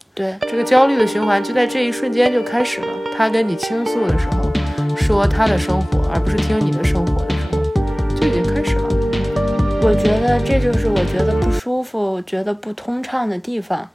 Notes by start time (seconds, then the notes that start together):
0.42 D4 G4 A#4 D5
0.77 A#4
1.00 A#4
1.23 A#4
2.26 D5
2.60 A#4
2.83 A#4
3.06 A#4
3.63 G4
3.86 D4 F4 A4
4.09 D2, kick, closed hi-hat
4.21 closed hi-hat
4.32 kick, closed hi-hat
4.43 D2, closed hi-hat
4.55 D2, snare, closed hi-hat
4.66 closed hi-hat
4.78 D3, closed hi-hat
4.89 closed hi-hat
5.01 D2, kick, closed hi-hat
5.12 closed hi-hat
5.24 D2, kick, closed hi-hat
5.35 closed hi-hat
5.46 D2, snare, closed hi-hat
5.58 closed hi-hat
5.69 D2, closed hi-hat
5.81 closed hi-hat
5.92 D2, kick, closed hi-hat
6.04 closed hi-hat
6.15 kick, closed hi-hat
6.27 D2, closed hi-hat
6.38 D2, snare, closed hi-hat
6.50 closed hi-hat
6.61 D3, closed hi-hat
6.73 closed hi-hat
6.84 D2, kick, closed hi-hat
6.95 closed hi-hat
7.07 D2, kick, closed hi-hat
7.19 closed hi-hat
7.30 D2, snare, closed hi-hat
7.41 closed hi-hat
7.53 D2 A4, closed hi-hat
7.64 closed hi-hat
7.75 G1 D3 G3 A#3 D4 G4 A#4, kick, closed hi-hat
7.87 closed hi-hat
7.99 kick, closed hi-hat
8.10 G1, closed hi-hat
8.21 G1 A#4, snare, closed hi-hat
8.33 closed hi-hat
8.44 G1, closed hi-hat
8.56 closed hi-hat
8.67 G1 A#4, kick, closed hi-hat
8.79 closed hi-hat
8.90 G1, kick, closed hi-hat
9.02 closed hi-hat
9.13 G1, snare, closed hi-hat
9.24 closed hi-hat
9.36 G1 D5, closed hi-hat
9.47 closed hi-hat
9.59 G1 D5, kick, closed hi-hat
9.71 closed hi-hat
9.82 kick, closed hi-hat
9.93 G1, closed hi-hat
10.05 G1, snare, closed hi-hat
10.16 closed hi-hat
10.28 G1, closed hi-hat
10.39 closed hi-hat
10.51 G1, kick, closed hi-hat
10.62 closed hi-hat
10.73 G1, kick, closed hi-hat
10.85 closed hi-hat
10.96 G1, snare, closed hi-hat
11.07 closed hi-hat
11.19 D2 F3 A3 D4 F4 A4, closed hi-hat
11.31 closed hi-hat
11.42 F4, kick, closed hi-hat
11.54 closed hi-hat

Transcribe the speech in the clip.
对，这个焦虑的循环就在这一瞬间就开始了。他跟你倾诉的时候，说他的生活，而不是听你的生活的时候，就已经开始了。我觉得这就是我觉得不舒服、觉得不通畅的地方。